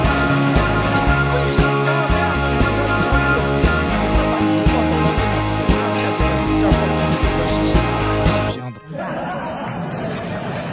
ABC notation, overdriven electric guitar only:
X:1
M:4/4
L:1/8
Q:1/4=117
K:Ab
V:1 name="Overdriven electric guitar"
[D,A,DFA]2 [D,A,DFA] [D,A,DFA] [D,A,DFA]2 [D,A,DFA] [D,A,DFA] | [D,A,DFA]2 [D,A,DFA] [D,A,DFA] [D,A,DFA]2 [D,A,DFA] [A,,E,A,CEA] | [A,,E,A,CEA]2 [A,,E,A,CEA] [A,,E,A,CEA] [A,,E,A,CEA]2 [A,,E,A,CEA] [A,,E,A,CEA] | [A,,E,A,CEA]2 [A,,E,A,CEA] [A,,E,A,CEA] [A,,E,A,CEA]2 [A,,E,A,CEA] [A,,E,A,CEA] |
[A,,E,A,CEA] z6 z |]